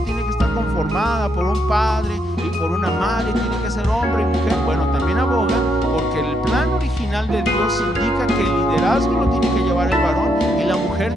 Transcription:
0.07 A#1 G#4, kick, open hi-hat
0.40 D#3 G#3 C#4 A#4, kick, ride
0.89 A#1 G#4, open hi-hat
1.05 C#2, kick, open hi-hat
1.41 F#4
1.55 closed hi-hat
1.88 F4, open hi-hat
2.03 F2, kick, open hi-hat
2.37 G#4, snare
2.53 G#4, closed hi-hat
2.86 G#3 D4 F#4 A#4, open hi-hat
3.02 A#1
3.19 snare
3.35 snare
3.51 snare
3.84 kick, crash
4.01 D#2 A#3 C#4 F#4, kick
4.34 snare, ride
4.50 C#2 D#3 A#3 C#4 F#4 G#4, kick, snare, hi-hat pedal, ride
5.00 D#2 C#4 F#4 A#4, kick, ride
5.33 D#2
5.49 A#1, kick, snare, hi-hat pedal, ride
5.81 B3 D#4 F#4, ride
5.98 G#1, kick, ride
6.47 B1, kick, snare, hi-hat pedal, ride
6.80 ride
6.97 C#2, kick, ride
7.29 C#2 G#3 B3 F4
7.46 G#1 F4 G#4 B4, kick, snare, hi-hat pedal, ride
7.79 snare, ride
7.95 F#1 C#4 F4 A#4, kick, ride
8.28 C#4 F4 G#4, snare, ride
8.44 G#1, hi-hat pedal
8.76 F3 A#3 C#4, ride
8.93 A#1 A#3 C#4 F#4, kick, snare
9.27 kick
9.42 B1, kick, snare, hi-hat pedal, ride
9.91 C2 D4 E4 A4, kick, ride
10.16 D#4
10.24 C2 G3 A#3 E4
10.40 D2, kick, snare, hi-hat pedal, ride
10.74 snare, ride
10.89 E2, kick

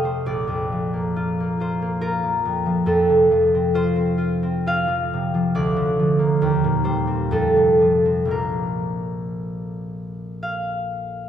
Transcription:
Already playing: F2 C3 C4 F4 A4 D#5
0.03 A3 C5
0.26 A#1 D5
0.47 F2
0.72 F3
0.93 A#3
1.16 F4
1.40 A#3
1.60 F4 C5
1.82 A#3
2.01 F4 A#4
2.23 F3
2.45 F2
2.66 F3
2.86 F2 A4
3.09 C3
3.31 F3
3.55 C4
3.74 F4 C5
3.96 C4
4.18 F4
4.43 C4
4.66 F4 F5
4.87 F3
5.13 C3
5.34 F3
5.55 D2 D5
5.76 D3
5.99 F3
6.19 A#3
6.42 D#2
6.64 A#2
6.84 G3 C5
7.07 C4
7.31 F2 A4
7.56 C3
7.81 F3
8.05 C4
8.25 A#1 F3 A#3
8.30 D4 A#4
10.43 F5

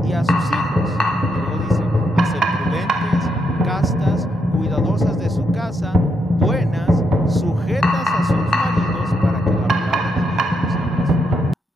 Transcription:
0.05 taiko high
0.17 taiko high
0.29 taiko rim, taiko high
0.53 taiko rim
0.65 taiko high
0.76 taiko low-mid, taiko high
1.00 taiko rim
1.12 taiko high
1.23 taiko low-mid, taiko high
1.36 taiko low-mid
1.47 taiko low-mid
1.59 taiko low-mid, taiko high
1.70 taiko low-mid, taiko high
1.94 taiko low-mid
2.06 taiko high
2.18 taiko rim, taiko high
2.42 taiko rim
2.66 taiko mid, taiko high
2.90 taiko rim
3.01 taiko high
3.13 taiko mid, taiko high
3.24 taiko mid
3.36 taiko mid
3.49 taiko mid
3.60 taiko mid, taiko high
3.83 taiko mid
3.96 taiko high
4.07 taiko low-mid, taiko high
4.43 taiko high
4.54 taiko low-mid, taiko high
4.66 taiko low-mid
4.78 taiko low-mid
4.89 taiko high
5.01 taiko low-mid, taiko high
5.25 taiko low-mid
5.37 taiko low-mid, taiko high
5.49 taiko high
5.84 taiko high
5.95 taiko low-mid, taiko mid, taiko high
6.30 taiko high
6.41 taiko low-mid, taiko mid, taiko high
6.77 taiko high
6.88 taiko low-mid, taiko mid, taiko high
7.12 taiko low-mid, taiko mid
7.24 taiko high
7.36 taiko high
7.48 taiko high
7.72 taiko high
7.83 taiko rim, taiko high
8.07 taiko rim
8.19 taiko high
8.29 taiko low-mid, taiko high
8.53 taiko rim
8.65 taiko high
8.76 taiko low-mid, taiko high
8.88 taiko low-mid
9.00 taiko low-mid
9.12 taiko low-mid, taiko high
9.23 taiko low-mid, taiko high
9.47 taiko low-mid
9.59 taiko high
9.70 taiko rim, taiko high
9.93 taiko rim
10.06 taiko high
10.16 taiko mid, taiko high
10.40 taiko rim
10.52 taiko high
10.63 taiko mid, taiko high
10.74 taiko mid
10.86 taiko mid
10.98 taiko mid, taiko high
11.09 taiko mid, taiko high
11.32 taiko mid
11.44 taiko high

